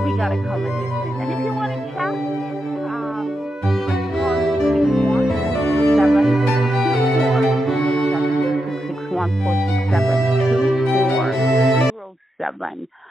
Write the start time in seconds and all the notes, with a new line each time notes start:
Already playing: G2 B5
0.07 G4 B4
0.17 B4 D5 A5
0.30 G4 B4
0.42 B2 B4 D5
0.54 G4 B4
0.65 B4 D5 C6
0.78 G4 B4
0.90 B4 D5 B5
1.02 G4 B4
1.13 C3 C4 C5 A5
1.26 E4 A4
1.38 C4 C5
1.51 E4 A4
1.63 C4 C5 E5
1.76 E4 A4
1.88 D3 D4 B4 G5
2.00 G4 D5
2.13 D4 B4
2.26 G4 D5
2.37 D4 B4
2.50 G4 D5
2.62 D4 A4
2.75 F#4 D5
2.87 D4 A4
3.01 F#4 D5
3.13 D4 A4
3.26 F#4 D5
3.39 B4
3.62 G2 G4 G5
3.87 F#2 F#4 F#5
4.11 E2 E4 G4 E5
4.59 D2 D4 D5
4.82 C2 C4 A4 C5
5.30 E2 E4 E5
5.54 D2 D4 F#4 D5
5.77 A4
6.01 B4
6.24 B2 G4
6.47 A5
6.71 G5
6.93 C3 A4 F#5
7.19 E5
7.42 G5
7.66 D3 F#4 A4 F#5
8.42 C5
8.68 B4
8.92 A4
9.16 G2 B4
9.41 G5
9.67 F#5
9.89 B2 G4 E5
10.40 D5
10.62 C3 E4
10.86 G5
11.09 F#5
11.32 C3 A4 E5
11.81 D5